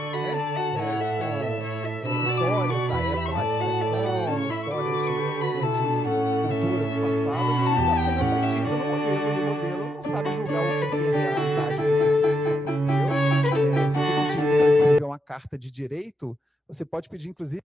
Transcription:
Already playing: cello D3, viola A4, violin D5 C#6
0.13 viola F#4, violin F#5 B5
0.35 viola A4, violin D5 A5
0.57 viola F#4, violin F#5
0.78 cello A2, viola E4, violin C#5 F#5
1.00 viola A4, violin E5
1.20 viola E4, violin C#5 E5
1.41 viola A4, violin E5
1.62 viola E4, violin C#5
1.84 viola A4, violin E5
2.05 cello B2, viola D4, violin B4 E6
2.26 viola F#4, violin D5
2.37 violin D6
2.47 viola D4, violin B4
2.69 viola F#4, violin D5 C#6
2.91 cello E2, viola E4, violin B4 B5
3.13 viola G4, violin E5
3.25 violin C#6
3.35 cello A2, viola A4, violin D5 A5
3.60 viola F#4, violin F#5
3.82 viola A4, violin D5
3.93 violin G5
4.04 viola F#4, violin F#5
4.16 violin G5
4.27 viola C#4, violin C#5 A5
4.39 violin C#6
4.50 viola E4, violin E5 B5
4.63 violin C#6
4.73 cello D3, viola F#4, violin B4 D6
5.06 violin C#6
5.19 viola G4
5.41 viola F#4, violin B5
5.62 cello B2, viola E4, violin A4 A5
5.85 viola D4
6.06 cello A2, viola C#4, violin A4 F#5
6.26 violin A4
6.50 viola C#4, violin E5
6.92 viola C#4, violin A4
7.33 cello B2, viola D4, violin F#4 B5
7.56 viola C#4
7.66 violin A5
7.77 cello E2, viola B3, violin G4
7.98 violin G5
8.17 cello A2, viola C#4, violin G4 F#5
8.43 violin E5
8.64 cello D3, viola D4, violin F#4 D5
10.04 cello D3, viola D4, violin D5
10.25 viola D4, violin F#4 D5
10.48 cello D3, viola D4, violin C#5 D5
10.69 viola D4, violin D5
10.82 violin B4
10.91 cello D3, viola D4, violin A4 D5
11.14 viola D4, violin G4 D5
11.35 cello D3, viola E4, violin F#4 G5
11.57 viola E4, violin G5
11.70 violin G4
11.78 cello D3, viola E4, violin A4 G5
12.00 viola E4, violin G5
12.23 cello D3, viola E4, violin G5
12.45 viola E4, violin G5
12.67 cello C#3, viola E4, violin G5
12.88 viola E4, violin G4 G5
13.10 cello C#3, viola E4, violin C#5 G5
13.31 viola E4, violin G5
13.44 violin B4
13.51 cello C#3, viola E4, violin G5
13.55 violin A4
13.73 viola E4, violin G4 G5
13.94 cello D3, viola D4, violin F#4 F#5
14.16 viola D4, violin F#5
14.29 violin G4
14.37 cello D3, viola D4, violin A4 F#5
14.59 viola D4, violin F#5
14.80 cello D3, viola D4, violin F#5

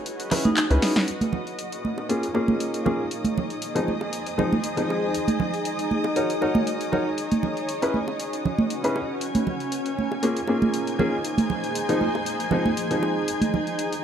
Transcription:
Already playing: ambient pad F#4 B4 D#5
0.06 closed hi-hat
0.20 closed hi-hat
0.31 felt piano C#4 E4 G#4 B4, clap, open hi-hat, low conga
0.45 vibraphone D#4, closed hi-hat, high conga
0.57 clap, closed hi-hat
0.70 analog synth bass C#2, felt piano C#4 E4 G#4 B4, closed hi-hat
0.82 vibraphone D#4, snare, open hi-hat
0.96 snare
1.08 ambient pad A#3, violin section D#5 D#6, closed hi-hat
1.21 ambient pad D#4, closed hi-hat, high conga
1.33 ambient pad C#5, low conga
1.47 ambient pad G#4, closed hi-hat
1.59 closed hi-hat
1.72 closed hi-hat
1.85 high conga
1.98 high bongo
2.09 felt piano A#3 C#4 F4 G#4, closed hi-hat
2.23 closed hi-hat
2.34 felt piano A#3 C#4 F4 G#4, high bongo
2.48 high conga
2.60 closed hi-hat
2.74 closed hi-hat
2.85 felt piano A#3 C#4 F4 G#4, low conga
3.11 ambient pad F3, closed hi-hat
3.24 closed hi-hat, high conga
3.38 low conga
3.50 closed hi-hat
3.58 ambient pad C5, closed hi-hat
3.75 felt piano F3 G#3 C4 D#4, closed hi-hat
3.88 high conga
4.01 high bongo
4.13 closed hi-hat
4.26 closed hi-hat
4.38 felt piano F3 G#3 C4 D#4, low conga
4.53 high conga
4.64 closed hi-hat
4.77 felt piano F3 G#3 C4 D#4, closed hi-hat
4.90 high bongo
5.14 closed hi-hat
5.28 closed hi-hat, high conga
5.40 low conga
5.54 closed hi-hat
5.59 ambient pad C#5
5.65 closed hi-hat
5.79 closed hi-hat
5.91 high conga
6.04 high bongo
6.16 felt piano D#4 F#4 A#4 C#5, closed hi-hat
6.30 closed hi-hat
6.41 felt piano D#4 F#4 A#4 C#5, high bongo
6.55 high conga
6.67 closed hi-hat
6.81 closed hi-hat
6.92 felt piano D#4 F#4 A#4 C#5, low conga
7.18 ambient pad C#4, closed hi-hat
7.32 closed hi-hat, high conga
7.43 low conga
7.57 ambient pad F#4, closed hi-hat
7.69 closed hi-hat
7.82 felt piano C#4 E4 G#4 B4, closed hi-hat
7.94 high conga
8.08 ambient pad B4, high bongo
8.20 closed hi-hat
8.33 closed hi-hat
8.45 low conga
8.58 high conga
8.70 closed hi-hat
8.84 felt piano C#4 E4 G#4 B4, closed hi-hat
8.96 high bongo
9.21 ambient pad A#3, violin section G#5 G#6, closed hi-hat
9.33 ambient pad D#4, closed hi-hat, high conga
9.47 low conga
9.60 closed hi-hat
9.72 closed hi-hat
9.86 closed hi-hat
9.99 high conga
10.10 ambient pad G#4 C5, high bongo
10.22 felt piano A#3 C#4 F4 G#4, closed hi-hat
10.37 closed hi-hat
10.47 felt piano A#3 C#4 F4 G#4, high bongo
10.62 high conga
10.74 closed hi-hat
10.87 closed hi-hat
10.99 felt piano A#3 C#4 F4 G#4, low conga
11.24 ambient pad F3, closed hi-hat
11.38 closed hi-hat, high conga
11.50 low conga
11.64 closed hi-hat
11.75 closed hi-hat
11.89 felt piano F3 G#3 C4 D#4, closed hi-hat
12.01 high conga
12.15 high bongo
12.26 closed hi-hat
12.40 closed hi-hat
12.51 felt piano F3 G#3 C4 D#4, low conga
12.66 high conga
12.77 closed hi-hat
12.91 felt piano F3 G#3 C4 D#4, closed hi-hat
13.03 high bongo
13.28 closed hi-hat
13.41 closed hi-hat, high conga
13.54 low conga
13.67 closed hi-hat
13.79 closed hi-hat
13.93 closed hi-hat

